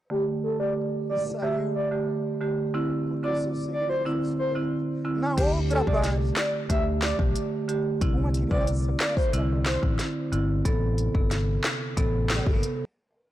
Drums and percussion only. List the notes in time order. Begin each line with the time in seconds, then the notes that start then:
5.38 kick, closed hi-hat, crash
5.71 closed hi-hat
5.87 kick
6.04 snare, closed hi-hat
6.36 snare, clap, closed hi-hat
6.70 kick, closed hi-hat
7.02 snare, clap, closed hi-hat
7.19 kick
7.36 closed hi-hat
7.69 closed hi-hat
8.01 kick, closed hi-hat
8.34 closed hi-hat
8.51 kick
8.67 closed hi-hat
9.00 snare, clap, closed hi-hat
9.17 kick
9.33 closed hi-hat
9.66 snare, clap, closed hi-hat
9.83 kick
9.99 snare, closed hi-hat
10.33 closed hi-hat
10.65 kick, closed hi-hat
10.98 closed hi-hat
11.15 kick
11.31 snare, closed hi-hat
11.64 snare, clap, closed hi-hat
11.97 kick, closed hi-hat
12.30 snare, clap, closed hi-hat
12.47 kick
12.63 closed hi-hat